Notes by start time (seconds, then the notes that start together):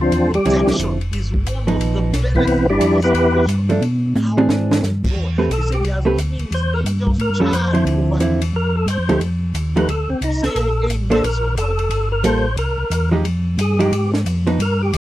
Already playing: D2
0.01 F3 C4 D4 F4
0.11 E2, hi-hat pedal, ride
0.32 E2 G3 G4, ride
0.45 C2 D3 F3 C4 E4, ride
0.66 C2, snare
0.79 F1, hi-hat pedal, ride
1.01 ride
1.12 G1, ride
1.34 kick
1.45 G#1, hi-hat pedal, ride
1.67 F3 B3 D#4, ride
1.79 A#1, ride
2.13 B1, snare, hi-hat pedal, ride
2.35 E3 B3 C4 E4, kick, ride
2.46 C2, ride
2.57 B1
2.68 G1 G3 D4 E4 G4
2.80 F2, hi-hat pedal, ride
3.02 B3 E4 G4 B4, ride
3.14 E2, ride
3.47 G2, hi-hat pedal, ride
3.69 F3 A3 D4, ride
3.81 B2, ride
4.15 A2, hi-hat pedal, high tom
4.37 E3 C4 D4 G#4, high tom
4.49 G#2, snare
4.71 snare
4.82 G2, snare, hi-hat pedal
5.04 G2, kick, crash
5.16 E2
5.38 A3 C4 G4 B4
5.50 B1 A4, hi-hat pedal, ride
5.72 G4, ride
5.84 C2, ride
6.05 A3 C4 G4 B4
6.17 D2, hi-hat pedal, ride
6.39 D2, ride
6.51 E2 C5, ride
6.74 A#4
6.84 G2, hi-hat pedal, ride
7.07 kick
7.18 A2 A#4, ride
7.29 G2
7.40 F2 G3 C#4 F4 A4
7.52 F2 C5, hi-hat pedal, ride
7.73 D3 F3 C4 E4, ride
7.85 D2, ride
8.19 E2 D3 F3 C4 E4, hi-hat pedal, ride
8.41 ride
8.53 F2 A#4
8.77 A4
8.86 G2 C5, hi-hat pedal, ride
8.98 F2
9.09 D2 F3 A3 D#4 G4, ride
9.20 F2, ride
9.54 D#2, hi-hat pedal, ride
9.76 F3 A3 D#4 G4 B4, ride
9.87 D2 A4, ride
10.09 D2 C4
10.21 C2 D#4, hi-hat pedal, ride
10.43 C2 A4, snare, ride
10.55 A#1, ride
10.88 A1, hi-hat pedal, ride
11.10 A#3 D4 A4 C5, ride
11.23 A#1 A#4, ride
11.56 F1 A4, hi-hat pedal, ride
11.79 ride
11.90 G1, ride
12.12 A#4
12.23 A1 G3 A#3 F4 A4 C5, hi-hat pedal, ride
12.57 C2 A#4, ride
12.78 C2
12.90 E2, hi-hat pedal, ride
13.11 F3 G#3 D#4 G4
13.24 F2, ride
13.58 G2 G#4, hi-hat pedal, ride
13.79 F3 G#3 D#4 G4, ride
13.92 G#2, ride
14.14 snare
14.26 F2, hi-hat pedal, ride
14.47 F3 B3 D#4, ride
14.59 G2 A#4, ride
14.83 G4
14.93 D#2, hi-hat pedal, ride